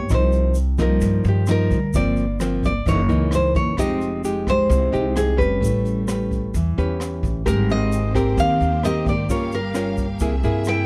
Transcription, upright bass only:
Already playing: G2
0.10 C2
1.02 G2
1.25 G2
1.71 D2
1.94 G1
2.86 F#1
3.09 C#2
3.55 F#1
3.78 F1
4.70 C2
4.93 C2
5.39 F1
5.62 A1
6.54 E2
6.78 E2
7.23 A1
7.46 G#1
8.38 D#2
8.61 D#2
9.07 G#1
9.29 G1
10.21 C2
10.43 G2

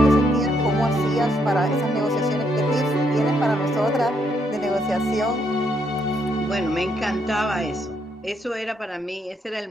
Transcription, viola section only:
Already playing: A3
0.19 B3
0.45 F#3 F#4
0.70 A3 A4
0.96 F#3 F#4
1.21 A3 A4
1.46 D4 G4
1.71 B3 B4
1.95 D4 G4
2.19 B3 B4
2.44 D4 F#4
2.68 C4 A4
2.93 D4 F#4
3.19 C4 A4
3.46 D4 G4
3.73 B3 B4
4.02 D4 G4
4.31 B3 B4
4.60 A3 F#4

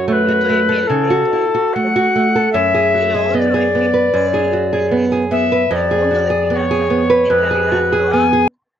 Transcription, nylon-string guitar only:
Already playing: F#2 F#4
0.08 A3
0.28 F#4
0.49 A3
0.69 A4
0.90 C#3
1.10 F#4
1.33 E4
1.55 F#4
1.76 A3
1.96 F#4
2.16 A3
2.35 A4
2.54 F#2
2.74 G#4
2.94 F#4
3.14 G#4
3.34 B3
3.54 G#4
3.75 B3
3.94 B4
4.14 F#2
4.34 G#4
4.53 F#4
4.73 G#4
4.91 B3
5.12 G#4
5.31 B3
5.52 B4
5.71 F2
5.91 G#4
6.11 F#4
6.30 G#4
6.50 B3
6.71 G#4
6.90 B3
7.10 B4
7.30 F2
7.51 G#4
7.72 F#4
7.92 G#4
8.13 B3
8.33 G#4

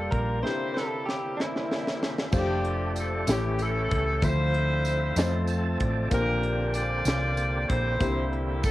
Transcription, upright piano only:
Already playing: G2 A#3 F4 G4 D5 A5
0.41 C3 A#3 D4 E4 G4 B4
0.51 C5
2.32 A3 D4 F4 G4 C5
3.27 A2 A3 C#4 E4 G4 C#5
4.22 D3 F3 A3 D4 C5 E5
5.16 F3 A3 C4 C5 D#5
6.10 A#2 F3 A#3 D4 G4 C5
7.98 C3 A#3 D4 E4 G4 C5

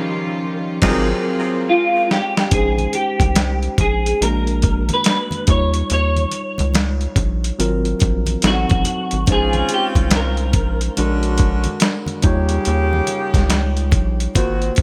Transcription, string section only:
Already playing: D#3 G3 C#4 F4
0.81 F#3 A#3 C4 F4
1.66 G#3 C#4

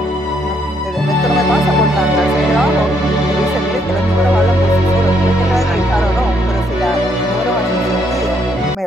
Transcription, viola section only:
Already playing: F#3 D4
0.95 F#3 D4
1.94 F#3 D4
2.91 F#3 D4
3.87 F#3 E4
6.71 F#3 D4
8.59 F#3 D4

